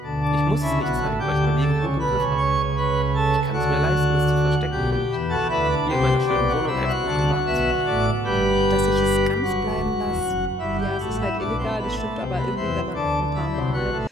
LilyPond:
<<
  \new Staff \with { instrumentName = "Pipe organ" } { \time 6/8 \key d \mixolydian \tempo 4. = 51 << { r2. | r2. | r16 g'8 a'16 b'8 c''8 d''8 e''8 | fis''8 e''8 d''8 b'4. |
r2. | r2. | } \\ { r16 d'8 e'16 fis'8 g'8 a'8 b'8 | cis''8 b'8 a'8 fis'4. | g'8. fis'16 e'16 d'16 g'8. fis'16 e'16 fis'16~ | fis'4. g'4. |
fis'4. e'16 g'16 fis'16 e'16 d'16 c'16 | b16 a8 b16 c'8 d'8 e'8 fis'8 | } >> }
  \new Staff \with { instrumentName = "Pipe organ" } { \clef bass \time 6/8 \key d \mixolydian <d, d>8. <cis, cis>16 <b,, b,>16 <a,, a,>16 <d, d>8. <cis, cis>16 <b,, b,>16 <cis, cis>16~ | <cis, cis>4. <d, d>4. | <b,, b,>8 <e, e>8 <d, d>8 <c, c>8 <b,, b,>8 <c, c>8 | <d, d>8 <b,, b,>8 <a,, a,>8 <g,, g,>4. |
<fis,, fis,>16 <d,, d,>8 <e,, e,>16 <fis,, fis,>8 <g,, g,>8 <a,, a,>8 <b,, b,>8 | <a,, a,>8 <c, c>8 <e, e>8 <d, d>8. <c, c>16 <b,, b,>16 <a,, a,>16 | }
>>